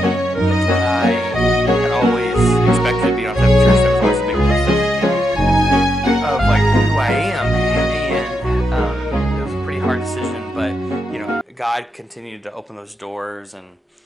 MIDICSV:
0, 0, Header, 1, 8, 480
1, 0, Start_track
1, 0, Key_signature, 6, "major"
1, 0, Tempo, 331675
1, 515, Time_signature, 3, 2, 24, 8
1, 6762, Tempo, 341686
1, 12522, Tempo, 358423
1, 16054, End_track
2, 0, Start_track
2, 0, Title_t, "Oboe"
2, 0, Program_c, 0, 68
2, 15882, Note_on_c, 0, 77, 59
2, 16054, Note_off_c, 0, 77, 0
2, 16054, End_track
3, 0, Start_track
3, 0, Title_t, "Clarinet"
3, 0, Program_c, 1, 71
3, 47, Note_on_c, 1, 73, 86
3, 492, Note_off_c, 1, 73, 0
3, 501, Note_on_c, 1, 70, 91
3, 743, Note_on_c, 1, 75, 88
3, 765, Note_off_c, 1, 70, 0
3, 1489, Note_on_c, 1, 73, 76
3, 1511, Note_off_c, 1, 75, 0
3, 1946, Note_off_c, 1, 73, 0
3, 1955, Note_on_c, 1, 75, 99
3, 2410, Note_off_c, 1, 75, 0
3, 2419, Note_on_c, 1, 73, 91
3, 2911, Note_on_c, 1, 70, 89
3, 2933, Note_off_c, 1, 73, 0
3, 3377, Note_off_c, 1, 70, 0
3, 3386, Note_on_c, 1, 68, 97
3, 3858, Note_off_c, 1, 68, 0
3, 3865, Note_on_c, 1, 66, 84
3, 4363, Note_off_c, 1, 66, 0
3, 4859, Note_on_c, 1, 73, 110
3, 5824, Note_on_c, 1, 71, 89
3, 5846, Note_off_c, 1, 73, 0
3, 6284, Note_on_c, 1, 68, 93
3, 6306, Note_off_c, 1, 71, 0
3, 6518, Note_on_c, 1, 75, 84
3, 6540, Note_off_c, 1, 68, 0
3, 7266, Note_on_c, 1, 73, 79
3, 7287, Note_off_c, 1, 75, 0
3, 7716, Note_off_c, 1, 73, 0
3, 7724, Note_on_c, 1, 80, 107
3, 8724, Note_on_c, 1, 78, 81
3, 8745, Note_off_c, 1, 80, 0
3, 9166, Note_off_c, 1, 78, 0
3, 9174, Note_on_c, 1, 77, 99
3, 9413, Note_on_c, 1, 82, 83
3, 9434, Note_off_c, 1, 77, 0
3, 10152, Note_on_c, 1, 77, 72
3, 10173, Note_off_c, 1, 82, 0
3, 10604, Note_off_c, 1, 77, 0
3, 10613, Note_on_c, 1, 75, 83
3, 11560, Note_off_c, 1, 75, 0
3, 11584, Note_on_c, 1, 73, 63
3, 12039, Note_off_c, 1, 73, 0
3, 12052, Note_on_c, 1, 66, 68
3, 12283, Note_on_c, 1, 71, 60
3, 12304, Note_off_c, 1, 66, 0
3, 12521, Note_on_c, 1, 70, 60
3, 12541, Note_off_c, 1, 71, 0
3, 12983, Note_on_c, 1, 68, 57
3, 13003, Note_off_c, 1, 70, 0
3, 13446, Note_on_c, 1, 66, 55
3, 13467, Note_off_c, 1, 68, 0
3, 16054, Note_off_c, 1, 66, 0
3, 16054, End_track
4, 0, Start_track
4, 0, Title_t, "Violin section"
4, 0, Program_c, 2, 48
4, 59, Note_on_c, 2, 73, 64
4, 502, Note_on_c, 2, 70, 74
4, 524, Note_off_c, 2, 73, 0
4, 735, Note_off_c, 2, 70, 0
4, 744, Note_on_c, 2, 75, 74
4, 1480, Note_on_c, 2, 73, 64
4, 1485, Note_off_c, 2, 75, 0
4, 1937, Note_on_c, 2, 75, 79
4, 1949, Note_off_c, 2, 73, 0
4, 2404, Note_on_c, 2, 73, 73
4, 2408, Note_off_c, 2, 75, 0
4, 2902, Note_off_c, 2, 73, 0
4, 2902, Note_on_c, 2, 70, 73
4, 3382, Note_off_c, 2, 70, 0
4, 3390, Note_on_c, 2, 68, 73
4, 3863, Note_on_c, 2, 66, 66
4, 3869, Note_off_c, 2, 68, 0
4, 4372, Note_off_c, 2, 66, 0
4, 4854, Note_on_c, 2, 73, 92
4, 5760, Note_off_c, 2, 73, 0
4, 5832, Note_on_c, 2, 71, 71
4, 6290, Note_off_c, 2, 71, 0
4, 6296, Note_on_c, 2, 68, 80
4, 6510, Note_on_c, 2, 75, 77
4, 6522, Note_off_c, 2, 68, 0
4, 7254, Note_on_c, 2, 73, 72
4, 7256, Note_off_c, 2, 75, 0
4, 7743, Note_off_c, 2, 73, 0
4, 7743, Note_on_c, 2, 80, 92
4, 8715, Note_off_c, 2, 80, 0
4, 8716, Note_on_c, 2, 78, 69
4, 9174, Note_on_c, 2, 77, 78
4, 9187, Note_off_c, 2, 78, 0
4, 9398, Note_on_c, 2, 82, 73
4, 9407, Note_off_c, 2, 77, 0
4, 10140, Note_on_c, 2, 77, 55
4, 10145, Note_off_c, 2, 82, 0
4, 10605, Note_off_c, 2, 77, 0
4, 10616, Note_on_c, 2, 75, 68
4, 11581, Note_off_c, 2, 75, 0
4, 11583, Note_on_c, 2, 73, 54
4, 12038, Note_off_c, 2, 73, 0
4, 12053, Note_on_c, 2, 66, 51
4, 12276, Note_off_c, 2, 66, 0
4, 12288, Note_on_c, 2, 71, 47
4, 12528, Note_off_c, 2, 71, 0
4, 12534, Note_on_c, 2, 70, 47
4, 13004, Note_off_c, 2, 70, 0
4, 13007, Note_on_c, 2, 68, 46
4, 13459, Note_off_c, 2, 68, 0
4, 13470, Note_on_c, 2, 66, 43
4, 16054, Note_off_c, 2, 66, 0
4, 16054, End_track
5, 0, Start_track
5, 0, Title_t, "Cello section"
5, 0, Program_c, 3, 48
5, 51, Note_on_c, 3, 61, 64
5, 520, Note_off_c, 3, 61, 0
5, 523, Note_on_c, 3, 63, 70
5, 994, Note_off_c, 3, 63, 0
5, 997, Note_on_c, 3, 61, 65
5, 1480, Note_off_c, 3, 61, 0
5, 1492, Note_on_c, 3, 70, 71
5, 1954, Note_off_c, 3, 70, 0
5, 1956, Note_on_c, 3, 66, 76
5, 2427, Note_off_c, 3, 66, 0
5, 2433, Note_on_c, 3, 68, 74
5, 2926, Note_on_c, 3, 66, 73
5, 2927, Note_off_c, 3, 68, 0
5, 3853, Note_off_c, 3, 66, 0
5, 3878, Note_on_c, 3, 70, 80
5, 4379, Note_off_c, 3, 70, 0
5, 4381, Note_on_c, 3, 66, 70
5, 4850, Note_off_c, 3, 66, 0
5, 4861, Note_on_c, 3, 68, 72
5, 5318, Note_off_c, 3, 68, 0
5, 5333, Note_on_c, 3, 66, 74
5, 5821, Note_off_c, 3, 66, 0
5, 5821, Note_on_c, 3, 63, 67
5, 6284, Note_off_c, 3, 63, 0
5, 6286, Note_on_c, 3, 65, 73
5, 6765, Note_off_c, 3, 65, 0
5, 6765, Note_on_c, 3, 68, 74
5, 7259, Note_off_c, 3, 68, 0
5, 7264, Note_on_c, 3, 65, 68
5, 7738, Note_off_c, 3, 65, 0
5, 7746, Note_on_c, 3, 63, 70
5, 8212, Note_off_c, 3, 63, 0
5, 8216, Note_on_c, 3, 61, 67
5, 8712, Note_on_c, 3, 70, 68
5, 8713, Note_off_c, 3, 61, 0
5, 9185, Note_off_c, 3, 70, 0
5, 9189, Note_on_c, 3, 68, 68
5, 9654, Note_off_c, 3, 68, 0
5, 9669, Note_on_c, 3, 63, 62
5, 10158, Note_off_c, 3, 63, 0
5, 10160, Note_on_c, 3, 65, 53
5, 10625, Note_off_c, 3, 65, 0
5, 10625, Note_on_c, 3, 66, 61
5, 11084, Note_off_c, 3, 66, 0
5, 11101, Note_on_c, 3, 66, 57
5, 11578, Note_off_c, 3, 66, 0
5, 11583, Note_on_c, 3, 65, 51
5, 12047, Note_off_c, 3, 65, 0
5, 12052, Note_on_c, 3, 63, 53
5, 13438, Note_off_c, 3, 63, 0
5, 13462, Note_on_c, 3, 61, 42
5, 13895, Note_off_c, 3, 61, 0
5, 13943, Note_on_c, 3, 63, 54
5, 14862, Note_off_c, 3, 63, 0
5, 14916, Note_on_c, 3, 61, 44
5, 15390, Note_off_c, 3, 61, 0
5, 15396, Note_on_c, 3, 58, 40
5, 15641, Note_on_c, 3, 63, 40
5, 15642, Note_off_c, 3, 58, 0
5, 16054, Note_off_c, 3, 63, 0
5, 16054, End_track
6, 0, Start_track
6, 0, Title_t, "Violin section"
6, 0, Program_c, 4, 48
6, 59, Note_on_c, 4, 66, 54
6, 60, Note_on_c, 4, 61, 54
6, 175, Note_off_c, 4, 61, 0
6, 175, Note_off_c, 4, 66, 0
6, 998, Note_on_c, 4, 61, 59
6, 1000, Note_on_c, 4, 66, 56
6, 1114, Note_off_c, 4, 61, 0
6, 1116, Note_off_c, 4, 66, 0
6, 1482, Note_on_c, 4, 66, 53
6, 1486, Note_on_c, 4, 61, 61
6, 1597, Note_off_c, 4, 66, 0
6, 1602, Note_off_c, 4, 61, 0
6, 2418, Note_on_c, 4, 66, 58
6, 2422, Note_on_c, 4, 61, 57
6, 2533, Note_off_c, 4, 66, 0
6, 2538, Note_off_c, 4, 61, 0
6, 2916, Note_on_c, 4, 61, 59
6, 2919, Note_on_c, 4, 66, 59
6, 3032, Note_off_c, 4, 61, 0
6, 3034, Note_off_c, 4, 66, 0
6, 3859, Note_on_c, 4, 66, 58
6, 3861, Note_on_c, 4, 61, 57
6, 3975, Note_off_c, 4, 66, 0
6, 3976, Note_off_c, 4, 61, 0
6, 4366, Note_on_c, 4, 66, 59
6, 4368, Note_on_c, 4, 61, 58
6, 4481, Note_off_c, 4, 66, 0
6, 4484, Note_off_c, 4, 61, 0
6, 5325, Note_on_c, 4, 68, 55
6, 5329, Note_on_c, 4, 63, 57
6, 5441, Note_off_c, 4, 68, 0
6, 5445, Note_off_c, 4, 63, 0
6, 5822, Note_on_c, 4, 63, 59
6, 5826, Note_on_c, 4, 68, 59
6, 5938, Note_off_c, 4, 63, 0
6, 5942, Note_off_c, 4, 68, 0
6, 6760, Note_on_c, 4, 68, 57
6, 6767, Note_on_c, 4, 61, 58
6, 6873, Note_off_c, 4, 68, 0
6, 6879, Note_off_c, 4, 61, 0
6, 7254, Note_on_c, 4, 68, 58
6, 7259, Note_on_c, 4, 61, 59
6, 7367, Note_off_c, 4, 68, 0
6, 7372, Note_off_c, 4, 61, 0
6, 8226, Note_on_c, 4, 61, 56
6, 8230, Note_on_c, 4, 66, 56
6, 8339, Note_off_c, 4, 61, 0
6, 8342, Note_off_c, 4, 66, 0
6, 8715, Note_on_c, 4, 61, 54
6, 8718, Note_on_c, 4, 66, 55
6, 8827, Note_off_c, 4, 61, 0
6, 8831, Note_off_c, 4, 66, 0
6, 9660, Note_on_c, 4, 59, 53
6, 9662, Note_on_c, 4, 65, 48
6, 9772, Note_off_c, 4, 59, 0
6, 9775, Note_off_c, 4, 65, 0
6, 10156, Note_on_c, 4, 65, 50
6, 10160, Note_on_c, 4, 59, 47
6, 10269, Note_off_c, 4, 65, 0
6, 10272, Note_off_c, 4, 59, 0
6, 11102, Note_on_c, 4, 58, 46
6, 11103, Note_on_c, 4, 66, 46
6, 11215, Note_off_c, 4, 58, 0
6, 11215, Note_off_c, 4, 66, 0
6, 11592, Note_on_c, 4, 58, 44
6, 11592, Note_on_c, 4, 66, 43
6, 11704, Note_off_c, 4, 58, 0
6, 11704, Note_off_c, 4, 66, 0
6, 12523, Note_on_c, 4, 56, 36
6, 12525, Note_on_c, 4, 63, 36
6, 12630, Note_off_c, 4, 56, 0
6, 12632, Note_off_c, 4, 63, 0
6, 12990, Note_on_c, 4, 61, 38
6, 12993, Note_on_c, 4, 65, 38
6, 13097, Note_off_c, 4, 61, 0
6, 13100, Note_off_c, 4, 65, 0
6, 13936, Note_on_c, 4, 66, 33
6, 13937, Note_on_c, 4, 61, 34
6, 14043, Note_off_c, 4, 66, 0
6, 14044, Note_off_c, 4, 61, 0
6, 14451, Note_on_c, 4, 66, 33
6, 14452, Note_on_c, 4, 61, 34
6, 14558, Note_off_c, 4, 66, 0
6, 14560, Note_off_c, 4, 61, 0
6, 15380, Note_on_c, 4, 61, 32
6, 15382, Note_on_c, 4, 66, 31
6, 15487, Note_off_c, 4, 61, 0
6, 15489, Note_off_c, 4, 66, 0
6, 15887, Note_on_c, 4, 66, 33
6, 15888, Note_on_c, 4, 61, 33
6, 15994, Note_off_c, 4, 66, 0
6, 15995, Note_off_c, 4, 61, 0
6, 16054, End_track
7, 0, Start_track
7, 0, Title_t, "Viola section"
7, 0, Program_c, 5, 48
7, 37, Note_on_c, 5, 54, 52
7, 37, Note_on_c, 5, 58, 50
7, 152, Note_off_c, 5, 58, 0
7, 153, Note_off_c, 5, 54, 0
7, 987, Note_on_c, 5, 54, 58
7, 989, Note_on_c, 5, 58, 55
7, 1103, Note_off_c, 5, 54, 0
7, 1104, Note_off_c, 5, 58, 0
7, 1484, Note_on_c, 5, 54, 57
7, 1489, Note_on_c, 5, 58, 54
7, 1600, Note_off_c, 5, 54, 0
7, 1605, Note_off_c, 5, 58, 0
7, 2423, Note_on_c, 5, 58, 56
7, 2429, Note_on_c, 5, 54, 58
7, 2539, Note_off_c, 5, 58, 0
7, 2545, Note_off_c, 5, 54, 0
7, 2926, Note_on_c, 5, 54, 58
7, 2930, Note_on_c, 5, 58, 56
7, 3042, Note_off_c, 5, 54, 0
7, 3046, Note_off_c, 5, 58, 0
7, 3869, Note_on_c, 5, 54, 61
7, 3872, Note_on_c, 5, 58, 58
7, 3984, Note_off_c, 5, 54, 0
7, 3988, Note_off_c, 5, 58, 0
7, 4380, Note_on_c, 5, 54, 55
7, 4383, Note_on_c, 5, 58, 56
7, 4495, Note_off_c, 5, 54, 0
7, 4499, Note_off_c, 5, 58, 0
7, 5313, Note_on_c, 5, 54, 56
7, 5316, Note_on_c, 5, 56, 59
7, 5428, Note_off_c, 5, 54, 0
7, 5431, Note_off_c, 5, 56, 0
7, 5820, Note_on_c, 5, 56, 59
7, 5823, Note_on_c, 5, 54, 55
7, 5936, Note_off_c, 5, 56, 0
7, 5939, Note_off_c, 5, 54, 0
7, 6764, Note_on_c, 5, 56, 54
7, 6768, Note_on_c, 5, 53, 59
7, 6877, Note_off_c, 5, 56, 0
7, 6881, Note_off_c, 5, 53, 0
7, 7259, Note_on_c, 5, 53, 57
7, 7263, Note_on_c, 5, 56, 56
7, 7371, Note_off_c, 5, 53, 0
7, 7375, Note_off_c, 5, 56, 0
7, 8226, Note_on_c, 5, 58, 52
7, 8229, Note_on_c, 5, 49, 52
7, 8338, Note_off_c, 5, 58, 0
7, 8341, Note_off_c, 5, 49, 0
7, 8716, Note_on_c, 5, 49, 52
7, 8716, Note_on_c, 5, 58, 55
7, 8828, Note_off_c, 5, 49, 0
7, 8828, Note_off_c, 5, 58, 0
7, 9668, Note_on_c, 5, 56, 49
7, 9672, Note_on_c, 5, 53, 48
7, 9781, Note_off_c, 5, 56, 0
7, 9784, Note_off_c, 5, 53, 0
7, 10152, Note_on_c, 5, 56, 48
7, 10155, Note_on_c, 5, 53, 48
7, 10264, Note_off_c, 5, 56, 0
7, 10267, Note_off_c, 5, 53, 0
7, 11091, Note_on_c, 5, 49, 46
7, 11092, Note_on_c, 5, 54, 45
7, 11203, Note_off_c, 5, 49, 0
7, 11205, Note_off_c, 5, 54, 0
7, 11579, Note_on_c, 5, 49, 41
7, 11580, Note_on_c, 5, 54, 43
7, 11691, Note_off_c, 5, 49, 0
7, 11692, Note_off_c, 5, 54, 0
7, 12522, Note_on_c, 5, 51, 38
7, 12525, Note_on_c, 5, 56, 39
7, 12629, Note_off_c, 5, 51, 0
7, 12632, Note_off_c, 5, 56, 0
7, 12999, Note_on_c, 5, 49, 34
7, 13000, Note_on_c, 5, 56, 36
7, 13107, Note_off_c, 5, 49, 0
7, 13108, Note_off_c, 5, 56, 0
7, 13943, Note_on_c, 5, 58, 36
7, 13947, Note_on_c, 5, 49, 35
7, 14050, Note_off_c, 5, 58, 0
7, 14054, Note_off_c, 5, 49, 0
7, 14458, Note_on_c, 5, 49, 34
7, 14459, Note_on_c, 5, 58, 30
7, 14565, Note_off_c, 5, 49, 0
7, 14566, Note_off_c, 5, 58, 0
7, 15392, Note_on_c, 5, 49, 34
7, 15397, Note_on_c, 5, 58, 33
7, 15499, Note_off_c, 5, 49, 0
7, 15504, Note_off_c, 5, 58, 0
7, 15880, Note_on_c, 5, 58, 30
7, 15882, Note_on_c, 5, 49, 32
7, 15987, Note_off_c, 5, 58, 0
7, 15989, Note_off_c, 5, 49, 0
7, 16054, End_track
8, 0, Start_track
8, 0, Title_t, "Double bass section"
8, 0, Program_c, 6, 48
8, 522, Note_on_c, 6, 42, 69
8, 910, Note_off_c, 6, 42, 0
8, 1950, Note_on_c, 6, 34, 72
8, 2341, Note_off_c, 6, 34, 0
8, 3400, Note_on_c, 6, 34, 78
8, 3791, Note_off_c, 6, 34, 0
8, 4856, Note_on_c, 6, 35, 80
8, 5242, Note_off_c, 6, 35, 0
8, 6290, Note_on_c, 6, 37, 73
8, 6683, Note_off_c, 6, 37, 0
8, 7739, Note_on_c, 6, 30, 74
8, 8136, Note_off_c, 6, 30, 0
8, 9176, Note_on_c, 6, 32, 68
8, 9574, Note_off_c, 6, 32, 0
8, 10621, Note_on_c, 6, 34, 64
8, 11012, Note_off_c, 6, 34, 0
8, 12048, Note_on_c, 6, 35, 55
8, 12441, Note_off_c, 6, 35, 0
8, 12998, Note_on_c, 6, 37, 43
8, 13387, Note_off_c, 6, 37, 0
8, 13463, Note_on_c, 6, 42, 45
8, 13862, Note_off_c, 6, 42, 0
8, 14916, Note_on_c, 6, 42, 44
8, 15307, Note_off_c, 6, 42, 0
8, 16054, End_track
0, 0, End_of_file